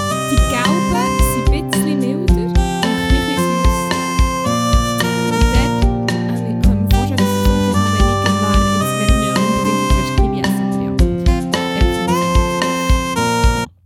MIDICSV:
0, 0, Header, 1, 4, 480
1, 0, Start_track
1, 0, Tempo, 544465
1, 88, Time_signature, 4, 2, 24, 8
1, 12038, End_track
2, 0, Start_track
2, 0, Title_t, "Harmonica"
2, 0, Program_c, 0, 22
2, 0, Note_on_c, 0, 74, 86
2, 102, Note_on_c, 0, 75, 88
2, 116, Note_off_c, 0, 74, 0
2, 584, Note_on_c, 0, 72, 77
2, 597, Note_off_c, 0, 75, 0
2, 817, Note_off_c, 0, 72, 0
2, 831, Note_on_c, 0, 72, 83
2, 1268, Note_off_c, 0, 72, 0
2, 2256, Note_on_c, 0, 67, 64
2, 2500, Note_on_c, 0, 69, 68
2, 2513, Note_off_c, 0, 67, 0
2, 2981, Note_on_c, 0, 72, 78
2, 2994, Note_off_c, 0, 69, 0
2, 3454, Note_off_c, 0, 72, 0
2, 3459, Note_on_c, 0, 72, 80
2, 3935, Note_on_c, 0, 74, 93
2, 3949, Note_off_c, 0, 72, 0
2, 4414, Note_off_c, 0, 74, 0
2, 4435, Note_on_c, 0, 70, 73
2, 4648, Note_off_c, 0, 70, 0
2, 4679, Note_on_c, 0, 70, 84
2, 5113, Note_off_c, 0, 70, 0
2, 6106, Note_on_c, 0, 67, 65
2, 6211, Note_off_c, 0, 67, 0
2, 6348, Note_on_c, 0, 71, 69
2, 6787, Note_off_c, 0, 71, 0
2, 6826, Note_on_c, 0, 74, 78
2, 7266, Note_off_c, 0, 74, 0
2, 7302, Note_on_c, 0, 74, 79
2, 7777, Note_on_c, 0, 75, 94
2, 7791, Note_off_c, 0, 74, 0
2, 8267, Note_on_c, 0, 72, 79
2, 8280, Note_off_c, 0, 75, 0
2, 8499, Note_off_c, 0, 72, 0
2, 8505, Note_on_c, 0, 72, 81
2, 8944, Note_off_c, 0, 72, 0
2, 9937, Note_on_c, 0, 65, 57
2, 10043, Note_off_c, 0, 65, 0
2, 10172, Note_on_c, 0, 69, 73
2, 10617, Note_off_c, 0, 69, 0
2, 10645, Note_on_c, 0, 72, 77
2, 11093, Note_off_c, 0, 72, 0
2, 11116, Note_on_c, 0, 72, 80
2, 11567, Note_off_c, 0, 72, 0
2, 11596, Note_on_c, 0, 70, 90
2, 12038, Note_off_c, 0, 70, 0
2, 12038, End_track
3, 0, Start_track
3, 0, Title_t, "Nylon-string guitar"
3, 0, Program_c, 1, 24
3, 0, Note_on_c, 1, 55, 56
3, 0, Note_on_c, 1, 59, 48
3, 0, Note_on_c, 1, 62, 49
3, 0, Note_on_c, 1, 67, 52
3, 98, Note_on_c, 1, 48, 71
3, 135, Note_off_c, 1, 59, 0
3, 342, Note_on_c, 1, 60, 48
3, 369, Note_off_c, 1, 62, 0
3, 574, Note_off_c, 1, 55, 0
3, 577, Note_on_c, 1, 55, 56
3, 814, Note_on_c, 1, 62, 51
3, 1046, Note_off_c, 1, 48, 0
3, 1057, Note_on_c, 1, 48, 69
3, 1292, Note_off_c, 1, 67, 0
3, 1295, Note_on_c, 1, 67, 53
3, 1525, Note_off_c, 1, 55, 0
3, 1536, Note_on_c, 1, 55, 57
3, 2011, Note_off_c, 1, 55, 0
3, 2015, Note_on_c, 1, 53, 70
3, 2062, Note_off_c, 1, 62, 0
3, 2062, Note_off_c, 1, 67, 0
3, 2063, Note_off_c, 1, 48, 0
3, 2243, Note_off_c, 1, 60, 0
3, 2247, Note_on_c, 1, 60, 48
3, 2483, Note_off_c, 1, 60, 0
3, 2494, Note_on_c, 1, 60, 58
3, 2736, Note_on_c, 1, 65, 52
3, 2971, Note_off_c, 1, 53, 0
3, 2974, Note_on_c, 1, 53, 70
3, 3212, Note_on_c, 1, 69, 55
3, 3444, Note_off_c, 1, 60, 0
3, 3455, Note_on_c, 1, 60, 53
3, 3929, Note_on_c, 1, 46, 68
3, 3981, Note_off_c, 1, 69, 0
3, 3982, Note_off_c, 1, 60, 0
3, 4172, Note_on_c, 1, 58, 48
3, 4415, Note_off_c, 1, 53, 0
3, 4418, Note_on_c, 1, 53, 57
3, 4652, Note_off_c, 1, 65, 0
3, 4656, Note_on_c, 1, 62, 50
3, 4883, Note_off_c, 1, 46, 0
3, 4894, Note_on_c, 1, 46, 71
3, 5130, Note_on_c, 1, 67, 51
3, 5361, Note_off_c, 1, 53, 0
3, 5372, Note_on_c, 1, 53, 55
3, 5849, Note_off_c, 1, 46, 0
3, 5853, Note_on_c, 1, 43, 66
3, 5900, Note_off_c, 1, 53, 0
3, 5901, Note_off_c, 1, 58, 0
3, 6100, Note_on_c, 1, 59, 50
3, 6333, Note_on_c, 1, 55, 59
3, 6568, Note_off_c, 1, 62, 0
3, 6571, Note_on_c, 1, 62, 48
3, 6802, Note_off_c, 1, 43, 0
3, 6812, Note_on_c, 1, 43, 66
3, 7044, Note_off_c, 1, 67, 0
3, 7048, Note_on_c, 1, 67, 56
3, 7279, Note_off_c, 1, 55, 0
3, 7283, Note_on_c, 1, 55, 57
3, 7765, Note_off_c, 1, 43, 0
3, 7769, Note_on_c, 1, 48, 68
3, 7824, Note_off_c, 1, 59, 0
3, 8011, Note_on_c, 1, 60, 49
3, 8038, Note_off_c, 1, 62, 0
3, 8248, Note_off_c, 1, 55, 0
3, 8251, Note_on_c, 1, 55, 59
3, 8492, Note_on_c, 1, 62, 47
3, 8718, Note_off_c, 1, 48, 0
3, 8728, Note_on_c, 1, 48, 66
3, 8972, Note_off_c, 1, 67, 0
3, 8975, Note_on_c, 1, 67, 59
3, 9202, Note_off_c, 1, 55, 0
3, 9213, Note_on_c, 1, 55, 54
3, 9691, Note_off_c, 1, 55, 0
3, 9695, Note_on_c, 1, 53, 70
3, 9737, Note_off_c, 1, 48, 0
3, 9738, Note_off_c, 1, 62, 0
3, 9740, Note_off_c, 1, 67, 0
3, 9934, Note_off_c, 1, 60, 0
3, 9937, Note_on_c, 1, 60, 52
3, 10165, Note_off_c, 1, 60, 0
3, 10176, Note_on_c, 1, 60, 57
3, 10413, Note_on_c, 1, 65, 51
3, 10651, Note_off_c, 1, 53, 0
3, 10655, Note_on_c, 1, 53, 69
3, 10891, Note_on_c, 1, 69, 54
3, 11130, Note_off_c, 1, 60, 0
3, 11140, Note_on_c, 1, 60, 59
3, 11612, Note_on_c, 1, 46, 70
3, 11657, Note_off_c, 1, 69, 0
3, 11661, Note_off_c, 1, 60, 0
3, 11856, Note_on_c, 1, 58, 47
3, 12038, Note_off_c, 1, 46, 0
3, 12038, Note_off_c, 1, 53, 0
3, 12038, Note_off_c, 1, 58, 0
3, 12038, Note_off_c, 1, 65, 0
3, 12038, End_track
4, 0, Start_track
4, 0, Title_t, "Drums"
4, 90, Note_on_c, 9, 82, 54
4, 178, Note_off_c, 9, 82, 0
4, 330, Note_on_c, 9, 36, 77
4, 333, Note_on_c, 9, 82, 42
4, 418, Note_off_c, 9, 36, 0
4, 421, Note_off_c, 9, 82, 0
4, 567, Note_on_c, 9, 82, 69
4, 574, Note_on_c, 9, 37, 106
4, 655, Note_off_c, 9, 82, 0
4, 662, Note_off_c, 9, 37, 0
4, 811, Note_on_c, 9, 82, 36
4, 899, Note_off_c, 9, 82, 0
4, 924, Note_on_c, 9, 82, 45
4, 1012, Note_off_c, 9, 82, 0
4, 1050, Note_on_c, 9, 82, 53
4, 1051, Note_on_c, 9, 36, 65
4, 1138, Note_off_c, 9, 82, 0
4, 1139, Note_off_c, 9, 36, 0
4, 1282, Note_on_c, 9, 82, 39
4, 1293, Note_on_c, 9, 36, 67
4, 1370, Note_off_c, 9, 82, 0
4, 1381, Note_off_c, 9, 36, 0
4, 1525, Note_on_c, 9, 37, 93
4, 1531, Note_on_c, 9, 82, 70
4, 1613, Note_off_c, 9, 37, 0
4, 1619, Note_off_c, 9, 82, 0
4, 1770, Note_on_c, 9, 82, 40
4, 1858, Note_off_c, 9, 82, 0
4, 2012, Note_on_c, 9, 36, 83
4, 2012, Note_on_c, 9, 82, 57
4, 2100, Note_off_c, 9, 36, 0
4, 2100, Note_off_c, 9, 82, 0
4, 2252, Note_on_c, 9, 36, 77
4, 2256, Note_on_c, 9, 82, 38
4, 2340, Note_off_c, 9, 36, 0
4, 2344, Note_off_c, 9, 82, 0
4, 2489, Note_on_c, 9, 82, 76
4, 2496, Note_on_c, 9, 37, 98
4, 2577, Note_off_c, 9, 82, 0
4, 2584, Note_off_c, 9, 37, 0
4, 2730, Note_on_c, 9, 82, 34
4, 2733, Note_on_c, 9, 36, 69
4, 2819, Note_off_c, 9, 82, 0
4, 2821, Note_off_c, 9, 36, 0
4, 2977, Note_on_c, 9, 82, 52
4, 3065, Note_off_c, 9, 82, 0
4, 3209, Note_on_c, 9, 82, 38
4, 3214, Note_on_c, 9, 36, 73
4, 3297, Note_off_c, 9, 82, 0
4, 3302, Note_off_c, 9, 36, 0
4, 3449, Note_on_c, 9, 37, 102
4, 3455, Note_on_c, 9, 82, 70
4, 3537, Note_off_c, 9, 37, 0
4, 3543, Note_off_c, 9, 82, 0
4, 3690, Note_on_c, 9, 82, 37
4, 3692, Note_on_c, 9, 36, 80
4, 3778, Note_off_c, 9, 82, 0
4, 3780, Note_off_c, 9, 36, 0
4, 3929, Note_on_c, 9, 82, 56
4, 4018, Note_off_c, 9, 82, 0
4, 4170, Note_on_c, 9, 36, 75
4, 4173, Note_on_c, 9, 82, 39
4, 4258, Note_off_c, 9, 36, 0
4, 4261, Note_off_c, 9, 82, 0
4, 4294, Note_on_c, 9, 82, 40
4, 4382, Note_off_c, 9, 82, 0
4, 4405, Note_on_c, 9, 82, 69
4, 4412, Note_on_c, 9, 37, 105
4, 4493, Note_off_c, 9, 82, 0
4, 4500, Note_off_c, 9, 37, 0
4, 4648, Note_on_c, 9, 82, 37
4, 4736, Note_off_c, 9, 82, 0
4, 4763, Note_on_c, 9, 82, 46
4, 4773, Note_on_c, 9, 36, 84
4, 4852, Note_off_c, 9, 82, 0
4, 4861, Note_off_c, 9, 36, 0
4, 4891, Note_on_c, 9, 82, 54
4, 4892, Note_on_c, 9, 36, 71
4, 4979, Note_off_c, 9, 82, 0
4, 4980, Note_off_c, 9, 36, 0
4, 5127, Note_on_c, 9, 82, 37
4, 5133, Note_on_c, 9, 36, 68
4, 5215, Note_off_c, 9, 82, 0
4, 5221, Note_off_c, 9, 36, 0
4, 5365, Note_on_c, 9, 37, 96
4, 5371, Note_on_c, 9, 82, 69
4, 5453, Note_off_c, 9, 37, 0
4, 5459, Note_off_c, 9, 82, 0
4, 5609, Note_on_c, 9, 82, 38
4, 5697, Note_off_c, 9, 82, 0
4, 5850, Note_on_c, 9, 36, 77
4, 5850, Note_on_c, 9, 82, 57
4, 5938, Note_off_c, 9, 82, 0
4, 5939, Note_off_c, 9, 36, 0
4, 6090, Note_on_c, 9, 36, 77
4, 6093, Note_on_c, 9, 82, 42
4, 6178, Note_off_c, 9, 36, 0
4, 6181, Note_off_c, 9, 82, 0
4, 6327, Note_on_c, 9, 82, 77
4, 6333, Note_on_c, 9, 37, 100
4, 6415, Note_off_c, 9, 82, 0
4, 6421, Note_off_c, 9, 37, 0
4, 6567, Note_on_c, 9, 82, 35
4, 6571, Note_on_c, 9, 36, 69
4, 6655, Note_off_c, 9, 82, 0
4, 6659, Note_off_c, 9, 36, 0
4, 6809, Note_on_c, 9, 82, 58
4, 6897, Note_off_c, 9, 82, 0
4, 6928, Note_on_c, 9, 37, 31
4, 7016, Note_off_c, 9, 37, 0
4, 7047, Note_on_c, 9, 82, 36
4, 7052, Note_on_c, 9, 36, 72
4, 7135, Note_off_c, 9, 82, 0
4, 7141, Note_off_c, 9, 36, 0
4, 7282, Note_on_c, 9, 37, 96
4, 7288, Note_on_c, 9, 82, 70
4, 7371, Note_off_c, 9, 37, 0
4, 7377, Note_off_c, 9, 82, 0
4, 7525, Note_on_c, 9, 82, 39
4, 7530, Note_on_c, 9, 36, 74
4, 7613, Note_off_c, 9, 82, 0
4, 7618, Note_off_c, 9, 36, 0
4, 7768, Note_on_c, 9, 82, 64
4, 7856, Note_off_c, 9, 82, 0
4, 8010, Note_on_c, 9, 36, 82
4, 8013, Note_on_c, 9, 82, 39
4, 8098, Note_off_c, 9, 36, 0
4, 8102, Note_off_c, 9, 82, 0
4, 8245, Note_on_c, 9, 82, 69
4, 8251, Note_on_c, 9, 37, 102
4, 8333, Note_off_c, 9, 82, 0
4, 8340, Note_off_c, 9, 37, 0
4, 8490, Note_on_c, 9, 82, 36
4, 8578, Note_off_c, 9, 82, 0
4, 8731, Note_on_c, 9, 36, 67
4, 8732, Note_on_c, 9, 82, 57
4, 8819, Note_off_c, 9, 36, 0
4, 8820, Note_off_c, 9, 82, 0
4, 8965, Note_on_c, 9, 82, 39
4, 8972, Note_on_c, 9, 36, 71
4, 9053, Note_off_c, 9, 82, 0
4, 9060, Note_off_c, 9, 36, 0
4, 9205, Note_on_c, 9, 37, 93
4, 9211, Note_on_c, 9, 82, 64
4, 9293, Note_off_c, 9, 37, 0
4, 9299, Note_off_c, 9, 82, 0
4, 9451, Note_on_c, 9, 82, 35
4, 9539, Note_off_c, 9, 82, 0
4, 9687, Note_on_c, 9, 82, 61
4, 9689, Note_on_c, 9, 36, 82
4, 9776, Note_off_c, 9, 82, 0
4, 9777, Note_off_c, 9, 36, 0
4, 9929, Note_on_c, 9, 36, 84
4, 9933, Note_on_c, 9, 82, 39
4, 10017, Note_off_c, 9, 36, 0
4, 10021, Note_off_c, 9, 82, 0
4, 10052, Note_on_c, 9, 82, 41
4, 10141, Note_off_c, 9, 82, 0
4, 10164, Note_on_c, 9, 82, 75
4, 10171, Note_on_c, 9, 37, 103
4, 10253, Note_off_c, 9, 82, 0
4, 10259, Note_off_c, 9, 37, 0
4, 10409, Note_on_c, 9, 82, 33
4, 10410, Note_on_c, 9, 36, 68
4, 10497, Note_off_c, 9, 82, 0
4, 10498, Note_off_c, 9, 36, 0
4, 10521, Note_on_c, 9, 82, 50
4, 10610, Note_off_c, 9, 82, 0
4, 10648, Note_on_c, 9, 82, 55
4, 10736, Note_off_c, 9, 82, 0
4, 10768, Note_on_c, 9, 37, 31
4, 10856, Note_off_c, 9, 37, 0
4, 10879, Note_on_c, 9, 82, 39
4, 10890, Note_on_c, 9, 36, 71
4, 10968, Note_off_c, 9, 82, 0
4, 10978, Note_off_c, 9, 36, 0
4, 11123, Note_on_c, 9, 37, 101
4, 11129, Note_on_c, 9, 82, 73
4, 11212, Note_off_c, 9, 37, 0
4, 11217, Note_off_c, 9, 82, 0
4, 11368, Note_on_c, 9, 82, 36
4, 11369, Note_on_c, 9, 36, 74
4, 11456, Note_off_c, 9, 82, 0
4, 11457, Note_off_c, 9, 36, 0
4, 11604, Note_on_c, 9, 82, 60
4, 11692, Note_off_c, 9, 82, 0
4, 11846, Note_on_c, 9, 36, 74
4, 11849, Note_on_c, 9, 82, 41
4, 11934, Note_off_c, 9, 36, 0
4, 11937, Note_off_c, 9, 82, 0
4, 11968, Note_on_c, 9, 82, 38
4, 12038, Note_off_c, 9, 82, 0
4, 12038, End_track
0, 0, End_of_file